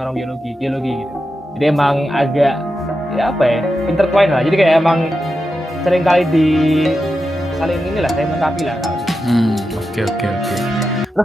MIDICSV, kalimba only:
0, 0, Header, 1, 2, 480
1, 0, Start_track
1, 0, Key_signature, -4, "minor"
1, 0, Tempo, 495868
1, 152, Time_signature, 4, 2, 24, 8
1, 10692, End_track
2, 0, Start_track
2, 0, Title_t, "Kalimba"
2, 0, Program_c, 0, 108
2, 155, Note_on_c, 0, 77, 108
2, 835, Note_off_c, 0, 77, 0
2, 871, Note_on_c, 0, 80, 82
2, 1099, Note_off_c, 0, 80, 0
2, 1112, Note_on_c, 0, 79, 82
2, 1563, Note_off_c, 0, 79, 0
2, 2073, Note_on_c, 0, 77, 85
2, 2754, Note_off_c, 0, 77, 0
2, 2796, Note_on_c, 0, 75, 81
2, 3475, Note_off_c, 0, 75, 0
2, 3515, Note_on_c, 0, 73, 81
2, 3742, Note_off_c, 0, 73, 0
2, 3751, Note_on_c, 0, 72, 80
2, 3979, Note_off_c, 0, 72, 0
2, 4004, Note_on_c, 0, 75, 96
2, 4679, Note_off_c, 0, 75, 0
2, 4725, Note_on_c, 0, 79, 81
2, 4947, Note_off_c, 0, 79, 0
2, 4954, Note_on_c, 0, 77, 76
2, 5404, Note_off_c, 0, 77, 0
2, 5907, Note_on_c, 0, 75, 109
2, 6590, Note_off_c, 0, 75, 0
2, 6633, Note_on_c, 0, 73, 89
2, 7794, Note_off_c, 0, 73, 0
2, 7835, Note_on_c, 0, 77, 113
2, 8515, Note_off_c, 0, 77, 0
2, 8554, Note_on_c, 0, 80, 88
2, 8781, Note_off_c, 0, 80, 0
2, 8792, Note_on_c, 0, 79, 85
2, 9243, Note_off_c, 0, 79, 0
2, 9753, Note_on_c, 0, 77, 94
2, 10434, Note_off_c, 0, 77, 0
2, 10475, Note_on_c, 0, 75, 84
2, 10692, Note_off_c, 0, 75, 0
2, 10692, End_track
0, 0, End_of_file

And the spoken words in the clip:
orang geologi, geologi gitu. Jadi emang agak ya apa ya? intertwine lah. Jadi kayak emang sering kali di saling inilah saya melengkapi lah kalau gitu. Hmm, oke oke oke. Terus